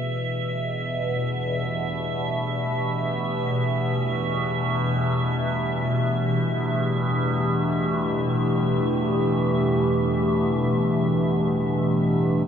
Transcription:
Already playing: E2 B2 E3 A3 D4 G4 B4 E5

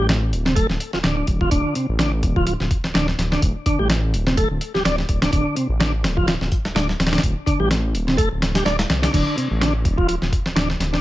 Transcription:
0.00 A1
0.09 snare, closed hi-hat
0.32 D1, closed hi-hat
0.45 C3, snare
0.56 A3, kick, closed hi-hat
0.69 D1, snare
0.80 closed hi-hat
0.93 D1 F3, snare
1.03 D1 D3, snare, closed hi-hat
1.17 D3
1.27 D1, kick, closed hi-hat
1.41 F3, kick
1.51 D1 D3, kick, closed hi-hat
1.75 C3, closed hi-hat
1.89 A1
1.99 D3, snare, closed hi-hat
2.23 D1, kick, closed hi-hat
2.36 F3, kick
2.47 F3, closed hi-hat
2.60 D1, snare
2.71 kick, closed hi-hat
2.84 D1, snare
2.94 D1 D3, snare, closed hi-hat
3.08 snare
3.18 D1, snare, closed hi-hat
3.31 D3, snare
3.42 D1, kick, closed hi-hat
3.66 D3, kick, closed hi-hat
3.79 A1 G3
3.90 snare, closed hi-hat
4.14 D1, closed hi-hat
4.27 C3, snare
4.37 A3, kick, closed hi-hat
4.51 D1
4.61 closed hi-hat
4.74 D1 G3, snare
4.85 D1 D4, snare, closed hi-hat
4.98 snare
5.09 D1, kick, closed hi-hat
5.22 D3, snare, closed hi-hat
5.32 D1 D3, kick, closed hi-hat
5.56 C3, closed hi-hat
5.69 A1
5.80 D3, snare, closed hi-hat
6.04 D1, snare, closed hi-hat
6.17 F3, kick
6.27 F3, snare, closed hi-hat
6.41 D1, snare
6.52 kick, closed hi-hat
6.65 D1, snare
6.75 D1 D3, snare, closed hi-hat
6.89 snare
6.99 D1, snare, closed hi-hat
7.07 snare, closed hi-hat
7.12 D3, snare, closed hi-hat
7.18 snare, closed hi-hat
7.23 D1, kick, closed hi-hat
7.46 D3, kick, closed hi-hat
7.60 A1 G3
7.71 snare, closed hi-hat
7.95 D1, closed hi-hat
8.07 C3, snare
8.17 A3, kick, closed hi-hat
8.31 D1
8.42 snare, closed hi-hat
8.55 G3, snare, closed hi-hat
8.65 D1 D4, snare, closed hi-hat
8.79 snare, closed hi-hat
8.90 C2, snare, closed hi-hat
9.02 D3, snare, closed hi-hat
9.13 D1 D3, kick, closed hi-hat, crash
9.37 C3, closed hi-hat
9.51 A1
9.61 D3, snare, closed hi-hat
9.85 D1, kick, closed hi-hat
9.97 F3, kick
10.08 F3, closed hi-hat
10.22 D1, snare
10.33 kick, closed hi-hat
10.46 D1, snare
10.56 D1 D3, snare, closed hi-hat
10.70 snare
10.80 D1, snare, closed hi-hat
10.93 D3, snare

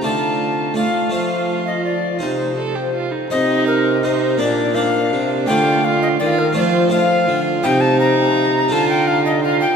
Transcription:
0.01 A3 F4 D5 A5
0.05 D3
0.74 A3 F4 D5 F5
1.09 A3 F4 C5
1.13 F3 F5
1.67 D#5
1.84 D5
2.19 C3 D#4 C5
2.56 A4
2.75 G4
2.93 F4
3.11 D#4
3.30 C3 D#4 C5 D#5
3.67 A#4
4.03 D#4 C5
4.38 A#2 A#3 D4 D5
4.74 A#3 D4 D5 F5
5.13 C3
5.46 D3 A3 F4 D5 G5
5.84 F4 F5
6.02 D#5
6.20 D#3 F4 D5
6.39 A#4
6.53 F3 A3 F4 C5 D5
6.57 F3 F4
6.61 C5
6.89 A3 F4 C5 F5
6.94 F4
7.28 D3
7.63 C3 D#4 C5 G5
7.81 A5
8.00 A#5
8.68 D3 D4 F4 A4 A5
8.72 D3
8.89 G5
9.08 F5
9.26 D#5
9.43 F4 F5
9.61 G5

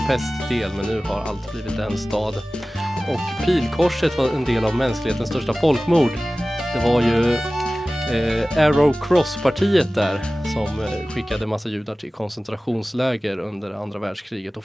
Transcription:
Already playing: D2 A5
0.00 F4
0.19 F#5, high bongo, high conga, short guiro, maracas
0.40 D4, high bongo, long guiro, maracas
0.62 high conga, maracas
0.83 F#4, high bongo, high conga, short guiro, maracas
1.04 A1 A4, high bongo, short guiro, maracas
1.25 high bongo, high conga, long guiro, maracas
1.47 D5, high bongo, high conga, maracas
1.68 G1, high bongo, low bongo, high conga, short guiro, maracas
1.89 G4, high bongo, high conga, short guiro, maracas
2.10 high bongo, high conga, long guiro, maracas
2.33 D5, high conga, maracas
2.54 high bongo, high conga, short guiro, maracas
2.75 G2 F4 A5, high bongo, high conga, short guiro, maracas
2.96 high bongo, high conga, low conga, long guiro, maracas
3.00 G5
3.14 G4 A5, high conga, low conga
3.18 high bongo, maracas
3.27 G5
3.38 D2 F4 F5, high bongo, low bongo, high conga, short guiro, maracas
3.60 D5, high bongo, high conga, short guiro, maracas
3.81 D4 C5, high bongo, long guiro, maracas
4.04 A#4, high conga, maracas
4.24 F#4 A4, high bongo, high conga, short guiro, maracas
4.45 A1 G4 A4, high bongo, short guiro, maracas
4.67 F#4, high bongo, high conga, long guiro, maracas
4.88 D4 D5, high bongo, high conga, maracas
5.09 G1, high conga, short guiro, maracas
5.31 G4, low bongo, high conga, short guiro, maracas
5.52 D5 F5, high conga, long guiro, maracas
5.74 D4 C5 D#5, high conga, maracas
5.95 A#4 D5, high conga, short guiro, maracas
6.15 A#1 F4 D5 F5, high conga, short guiro, maracas
6.38 D5 G5, high conga, low conga, long guiro, maracas
6.59 D4 D5 F5, high conga, maracas
6.80 D2, high conga, short guiro, maracas
7.01 A4 D5 F5, high conga, short guiro, maracas
7.23 D4 D5 F#5, long guiro, maracas
7.44 F#4, high conga, maracas
7.52 F#5 A5
7.65 high conga, short guiro, maracas
7.86 D2 D5 F#5, short guiro, maracas
8.07 high conga, long guiro, maracas
8.28 A1 A4, high conga, maracas
8.50 G1 D5, high conga, short guiro, maracas
8.72 F4, high conga, short guiro, maracas
8.93 long guiro, maracas
9.15 D4, high conga, maracas
9.36 high conga, short guiro, maracas
9.58 G2 F4, high conga, short guiro, maracas
9.80 high conga, low conga, long guiro, maracas
10.01 D4, high conga, maracas
10.22 D2, high conga, short guiro, maracas
10.44 A4, high conga, short guiro, maracas
10.65 D4, long guiro, maracas
10.87 F#4, high conga, maracas
11.08 high conga, short guiro, maracas
11.30 A1 D5, short guiro, maracas

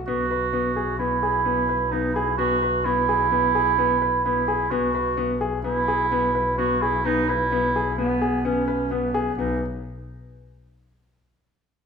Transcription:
0.06 B1 B3 F#4
0.31 B4
0.53 B3
0.76 G#4
0.99 B3 E4
1.23 G#4
1.45 B3
1.69 B4
1.91 B3 D#4
2.14 E4 G#4
2.37 B3 F#4
2.62 B4
2.85 B3 E4
3.09 G#4
3.31 B3
3.55 G#4
3.78 B3
4.02 B4
4.24 B3 E4
4.48 G#4
4.71 B1 B3 F#4
4.94 B4
5.17 B3
5.41 G#4
5.64 B3 E4
5.88 G#4
6.12 B3
6.35 B4
6.58 B3 F#4
6.82 E4 G#4
7.05 B3 D#4
7.29 E4 B4
7.52 B3
7.76 G#4
7.98 B3
8.21 G#4
8.45 B3 C#4
8.68 B4
8.91 B3
9.14 G#4
9.37 B1 B3 D#4

